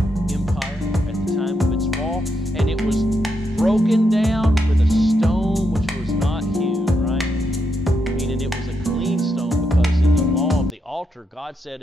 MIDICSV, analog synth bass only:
0, 0, Header, 1, 2, 480
1, 0, Start_track
1, 0, Key_signature, -2, "minor"
1, 0, Tempo, 659341
1, 1886, Time_signature, 4, 2, 24, 8
1, 7790, End_track
2, 0, Start_track
2, 0, Title_t, "Analog synth bass"
2, 0, Program_c, 0, 38
2, 0, Note_on_c, 0, 31, 95
2, 898, Note_off_c, 0, 31, 0
2, 1167, Note_on_c, 0, 31, 80
2, 1507, Note_off_c, 0, 31, 0
2, 1548, Note_on_c, 0, 31, 84
2, 1857, Note_off_c, 0, 31, 0
2, 1887, Note_on_c, 0, 31, 94
2, 2578, Note_off_c, 0, 31, 0
2, 2608, Note_on_c, 0, 26, 82
2, 2723, Note_off_c, 0, 26, 0
2, 3231, Note_on_c, 0, 38, 75
2, 3538, Note_off_c, 0, 38, 0
2, 3566, Note_on_c, 0, 31, 90
2, 3682, Note_off_c, 0, 31, 0
2, 3807, Note_on_c, 0, 31, 99
2, 4738, Note_off_c, 0, 31, 0
2, 5009, Note_on_c, 0, 34, 76
2, 5389, Note_on_c, 0, 31, 82
2, 5400, Note_off_c, 0, 34, 0
2, 5697, Note_off_c, 0, 31, 0
2, 5726, Note_on_c, 0, 31, 95
2, 6417, Note_off_c, 0, 31, 0
2, 6446, Note_on_c, 0, 26, 88
2, 6562, Note_off_c, 0, 26, 0
2, 7069, Note_on_c, 0, 38, 78
2, 7377, Note_off_c, 0, 38, 0
2, 7405, Note_on_c, 0, 31, 91
2, 7522, Note_off_c, 0, 31, 0
2, 7646, Note_on_c, 0, 31, 100
2, 7790, Note_off_c, 0, 31, 0
2, 7790, End_track
0, 0, End_of_file